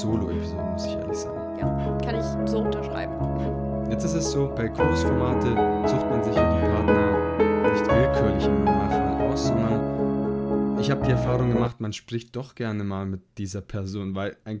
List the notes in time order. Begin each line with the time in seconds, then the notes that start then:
Already playing: E2 G#3 E4 G#4 D#5
0.08 E2
0.33 G#3
0.58 E4
0.84 D#5
1.09 G#4
1.36 E4
1.61 C#2 C#5
1.86 G#3
2.13 E4
2.39 C#5
2.65 G#4
2.91 E4
3.19 C#2
3.46 G#3
3.72 E4
3.98 C#5
4.25 G#4
4.51 E4
4.78 E2 G#3 E4 B4
5.04 D#4 G#4
5.31 G#3 D#4 G#4
5.57 D#4 G#4 F#5
5.84 G#3 D#4 G#4 E5
6.10 D#4 G#4
6.36 E2 D#5
6.62 D#4 G#4
6.88 G#3 D#4 G#4 B4
7.13 D#4 G#4
7.38 G#3 D#4 G#4 A4
7.64 D#4 G#4 B4
7.89 C#2 C#5
8.15 C#4 G#4
8.41 G#3 C#4 G#4
8.67 C#4 G#4 G#5
8.91 G#3 C#4 G#4 F#5
9.19 C#4 G#4 D#5
9.43 C#2 E5
9.71 C#4 G#4
9.98 G#3 C#4 G#4
10.24 C#4 G#4
10.50 G#3 C#4 G#4
10.76 C#4 G#4
11.01 B1 A3 F#4 B4 D#5
11.27 F#4 B4
11.54 A3 F#4 B4